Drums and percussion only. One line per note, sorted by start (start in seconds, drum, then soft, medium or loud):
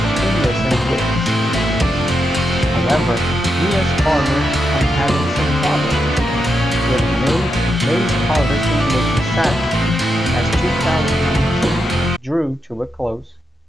0.16 ride medium
0.44 kick medium
0.44 ride medium
0.71 snare loud
0.71 ride medium
0.98 ride medium
1.26 ride medium
1.53 snare soft
1.53 ride medium
1.80 kick loud
1.80 ride loud
2.08 ride medium
2.34 ride loud
2.62 kick medium
2.62 ride medium
2.89 snare loud
2.89 ride loud
3.17 ride medium
3.44 ride loud
3.71 ride medium
3.98 kick loud
3.98 crash medium
4.26 ride medium
4.53 ride loud
4.81 kick medium
4.81 ride medium
5.08 snare loud
5.08 ride medium
5.36 ride medium
5.63 ride medium
5.90 snare soft
5.90 ride medium
6.16 kick loud
6.16 ride medium
6.44 ride medium
6.71 ride medium
6.98 kick medium
6.98 ride medium
7.26 snare loud
7.26 ride medium
7.53 ride medium
7.80 ride loud
8.08 snare soft
8.08 ride medium
8.35 kick loud
8.35 ride loud
8.63 ride medium
8.90 ride loud
9.17 kick medium
9.17 ride medium
9.44 snare loud
9.44 ride medium
9.71 ride medium
9.99 ride loud
10.26 ride medium
10.52 kick loud
10.52 ride loud
10.80 ride medium
11.08 ride loud
11.35 kick medium
11.35 ride medium
11.62 snare loud
11.62 ride medium
11.90 ride medium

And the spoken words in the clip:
in recent weeks. However, U.S. farmers are having some problems, with maize, harvesting looking set as 2019 drew to a close